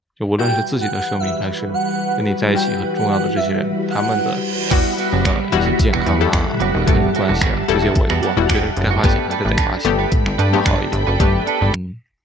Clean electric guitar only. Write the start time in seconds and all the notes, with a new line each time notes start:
4.71 G3 B3 F#4
4.98 G3 B3 F#4
5.12 G3 B3 F#4
5.25 G3 B3 F#4
5.39 muted clean electric guitar stroke
5.52 muted clean electric guitar stroke
5.66 G3 B3 F#4
5.79 muted clean electric guitar stroke
5.93 G3 B3 F#4
6.06 G3 B3 F#4
6.20 muted clean electric guitar stroke
6.33 muted clean electric guitar stroke
6.47 muted clean electric guitar stroke
6.60 G3 B3 F#4
6.74 G3 B3 F#4
6.87 G3 B3 F#4
7.14 G3 B3 F#4
7.28 G3 B3 F#4
7.41 G3 B3 F#4
7.56 muted clean electric guitar stroke
7.68 muted clean electric guitar stroke
7.82 G3 B3 F#4
7.95 muted clean electric guitar stroke
8.09 G3 B3 F#4
8.22 G3 B3 F#4
8.37 muted clean electric guitar stroke
8.49 G3 B3 F#4
8.64 muted clean electric guitar stroke
8.77 muted clean electric guitar stroke
8.91 G3 B3 F#4
9.03 D4 A4 B4
9.30 D4 A4 B4
9.45 D4 A4 B4
9.57 D4 A4 B4
9.72 muted clean electric guitar stroke
9.85 muted clean electric guitar stroke
9.99 D4 A4 B4
10.12 muted clean electric guitar stroke
10.26 muted clean electric guitar stroke
10.38 D4 A4 B4
10.53 muted clean electric guitar stroke
10.65 D4 A4 B4
10.80 muted clean electric guitar stroke
10.93 muted clean electric guitar stroke
11.07 D4 A4 B4
11.19 D4 A4 B4
11.47 D4 A4 B4
11.61 D4 A4 B4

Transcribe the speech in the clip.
就无论是自己的生命，还是跟你在一起很重要的这些人，他们的呃一些健康啊，跟你的嗯关系啊，这些维护啊，我觉得该花钱还是得花钱，嗯，花好一点。嗯。嗯